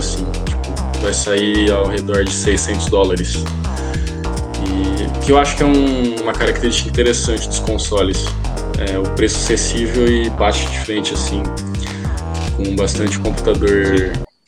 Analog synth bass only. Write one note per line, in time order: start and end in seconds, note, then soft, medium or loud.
0.00 0.45 F1 loud
0.47 0.75 C2 loud
0.77 1.22 C2 loud
1.54 1.82 C2 loud
2.45 2.85 E2 loud
3.65 3.92 C2 medium
4.25 4.65 A#1 loud
4.67 5.25 C2 loud
5.27 5.55 F1 medium
5.57 6.02 F1 loud
6.34 6.62 F1 loud
7.24 7.65 G#1 loud
8.44 8.72 F1 loud
9.34 10.05 F1 loud
10.07 10.35 C2 loud
10.38 10.82 C2 loud
11.15 11.42 C2 loud
12.05 12.45 E2 loud
13.25 13.52 D#1 medium
13.97 14.25 D#1 loud